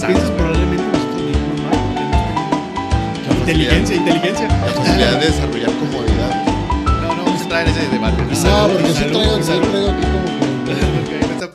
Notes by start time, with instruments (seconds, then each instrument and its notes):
0.00 clean electric guitar G2 D3, steel-string acoustic guitar F3 G3 B3 G4, upright piano E5
0.15 upright bass E2, clean electric guitar G2 E3, steel-string acoustic guitar F3 G3 B3 G4, upright piano D5, snare, ride
0.38 clean electric guitar G2 D3, steel-string acoustic guitar F3 G3 B3 G4, upright piano B4, kick, ride
0.54 upright bass D2, steel-string acoustic guitar D3 A3 C4 F#4, clean electric guitar D3 A3, upright piano A4, kick, ride
0.78 clean electric guitar D3 A3, steel-string acoustic guitar A3 C4 F#4, upright piano F#4, snare, ride
0.94 upright bass A2, steel-string acoustic guitar D3 A3 C4 F#4, clean electric guitar D3 B3, upright piano A4, snare, ride
1.18 upright bass B2, clean electric guitar D3 A3, steel-string acoustic guitar A3 C4 F#4, ride
1.33 upright bass D3, steel-string acoustic guitar D3 A3 C4 F#4, clean electric guitar D3 A3, kick, ride
1.57 clean electric guitar D3 A3, steel-string acoustic guitar A3 C4 F#4, muted upright bass stroke, ride
1.68 upright piano F#5 G#5
1.72 upright bass G1, clean electric guitar D3 B3, steel-string acoustic guitar D3 A3 C4 F#4, upright piano A5, snare, ride
1.96 clean electric guitar D3 A3, steel-string acoustic guitar A3 C4 F#4, upright piano F#5 A5, muted upright bass stroke, ride
2.12 upright bass A1, clean electric guitar A2 E3, steel-string acoustic guitar A2 E3 G3 C#4 G4, upright piano F5 A5, kick, ride
2.36 clean electric guitar A2 E3, steel-string acoustic guitar G3 C#4 G4, upright piano G5 B5, muted upright bass stroke, snare, ride
2.52 upright bass E2, clean electric guitar A2 F#3, steel-string acoustic guitar E3 G3 C#4 G4, upright piano G5 B5, snare, ride
2.75 upright bass F#2, clean electric guitar A2 E3, steel-string acoustic guitar G3 C#4 G4, upright piano G5 B5, ride
2.90 steel-string acoustic guitar A2 E3 G3 C#4 G4, clean electric guitar A2 E3, upright bass A2, upright piano G5, kick, ride
3.14 clean electric guitar A2 E3, steel-string acoustic guitar G3 C#4 G4, muted upright bass stroke, ride
3.30 upright bass F#1, clean electric guitar A2 F#3, steel-string acoustic guitar E3 G3 C#4 G4, snare, ride
3.53 clean electric guitar A2 E3, steel-string acoustic guitar G3 C#4 G4, kick, ride
3.69 upright bass G1, steel-string acoustic guitar G2 D3 F3 G3 B3 G4, clean electric guitar G2 D3, kick, ride
3.94 clean electric guitar G2 D3, steel-string acoustic guitar F3 G3 B3 G4, upright piano A5, muted upright bass stroke, snare, ride
4.10 upright bass D2, clean electric guitar G2 E3, steel-string acoustic guitar F3 G3 B3 G4, upright piano F5, snare, ride
4.23 upright piano D5
4.33 upright bass E2, clean electric guitar G2 D3, steel-string acoustic guitar F3 G3 B3 G4, upright piano A5, ride
4.49 steel-string acoustic guitar G2 D3 F3 G3 B3 G4, clean electric guitar G2 D3, upright bass G2, upright piano F5, kick, ride
4.62 upright piano D5
4.73 clean electric guitar G2 D3, steel-string acoustic guitar F3 G3 B3 G4, upright piano A5, muted upright bass stroke, ride
4.88 upright bass C2, clean electric guitar G2 E3, steel-string acoustic guitar F3 G3 B3 G4, upright piano F5, snare, ride
5.02 upright piano D5
5.12 clean electric guitar G2 D3, steel-string acoustic guitar F3 G3 B3 G4, upright piano F#5, muted upright bass stroke, ride
5.29 upright bass D2, clean electric guitar D3 A3, steel-string acoustic guitar D3 A3 C4 F#4, kick, ride
5.52 clean electric guitar D3 A3, steel-string acoustic guitar A3 C4 F#4, ride
5.68 upright bass A2, steel-string acoustic guitar D3 A3 C4 F#4, clean electric guitar D3 B3, snare, ride
5.91 upright bass F#1, clean electric guitar D3 A3, steel-string acoustic guitar A3 C4 F#4, ride
6.07 upright bass G1, steel-string acoustic guitar G2 D3 F3 G3 B3 G4, clean electric guitar G2 D3, kick, ride
6.30 clean electric guitar G2 D3, steel-string acoustic guitar G3 B3 G4, upright piano G5, ride
6.34 steel-string acoustic guitar F3
6.46 upright bass G1, clean electric guitar G2 E3, steel-string acoustic guitar F3 G3 B3, upright piano A5, snare, ride
6.51 steel-string acoustic guitar G4
6.70 clean electric guitar G2 D3, steel-string acoustic guitar G3 B3 G4, upright piano B5, kick, ride
6.74 steel-string acoustic guitar F3
6.86 upright bass A1, clean electric guitar A2 E3, steel-string acoustic guitar A2 E3 G3 C#4 G4, upright piano E6, kick, ride
7.09 clean electric guitar A2 E3, steel-string acoustic guitar G3 C#4 G4, upright piano B5, muted upright bass stroke, ride
7.26 upright bass E2, clean electric guitar A2 F#3, steel-string acoustic guitar E3 G3 C#4 G4, upright piano A5, snare, ride
7.50 upright bass F#2, clean electric guitar A2 E3, steel-string acoustic guitar G3 C#4 G4, ride
7.66 steel-string acoustic guitar A2 E3 G3 C#4 G4, clean electric guitar A2 E3, upright bass A2, kick, snare
7.79 snare
7.90 clean electric guitar A2 E3, steel-string acoustic guitar G3 C#4 G4, muted upright bass stroke, high tom
8.06 upright bass C#2, clean electric guitar A2 F#3, steel-string acoustic guitar E3 G3 C#4 G4, mid tom
8.19 mid tom
8.29 clean electric guitar A2 E3, steel-string acoustic guitar G3 C#4 G4, muted upright bass stroke, floor tom
8.45 upright bass D2, clean electric guitar D3 A3, steel-string acoustic guitar D3 A3 C4 F#4, upright piano B4, kick, crash
8.65 steel-string acoustic guitar F#4, upright piano C#5
8.69 clean electric guitar D3 A3, steel-string acoustic guitar A3 C4, upright piano D5, snare, ride
8.84 upright bass A2, steel-string acoustic guitar D3 A3 C4 F#4, clean electric guitar D3 B3, snare, ride
9.08 upright bass B2, clean electric guitar D3 A3, steel-string acoustic guitar A3 C4 F#4, ride
9.24 upright bass D3, clean electric guitar D3 A3, steel-string acoustic guitar D3 A3 C4 F#4, upright piano B4, kick, ride
9.47 clean electric guitar D3 A3, steel-string acoustic guitar C4 F#4, upright piano B4, muted upright bass stroke, ride
9.51 steel-string acoustic guitar A3
9.63 upright bass C3, clean electric guitar D3 B3, steel-string acoustic guitar D3 A3 C4, upright piano A4, snare, ride
9.67 steel-string acoustic guitar F#4
9.86 clean electric guitar D3 A3, steel-string acoustic guitar C4 F#4, upright piano F#4, muted upright bass stroke, kick, ride
9.90 steel-string acoustic guitar A3
9.99 upright piano F4, ride
10.03 upright bass D2, clean electric guitar D3 A3, steel-string acoustic guitar D3 A3 C4 F#4, upright piano F#4, kick
10.27 clean electric guitar D3 A3, steel-string acoustic guitar A3 C4 F#4, muted upright bass stroke, snare, ride
10.42 upright bass A2, clean electric guitar D3 B3, steel-string acoustic guitar D3 A3 C4, snare, ride
10.46 steel-string acoustic guitar F#4
10.66 upright bass B2, clean electric guitar D3 A3, steel-string acoustic guitar A3 C4 F#4, ride
10.81 upright bass D3, steel-string acoustic guitar D3 A3 C4 F#4, clean electric guitar D3 A3, kick, ride
11.06 clean electric guitar D3 A3, steel-string acoustic guitar A3 C4 F#4, muted upright bass stroke, ride
11.21 upright bass C3, steel-string acoustic guitar D3 A3 C4 F#4, clean electric guitar D3 B3, snare, ride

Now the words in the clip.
piensas, güey. probablemente nosotros vivimos más porque hemos tenido La inteligencia, inteligencia. La facilidad de desarrollar comodidades, güey. No, no vamos a entrar en ese debate, ¿no? No, salud, porque sí traigo, y sí salud. traigo aquí como que. Porque ahí me está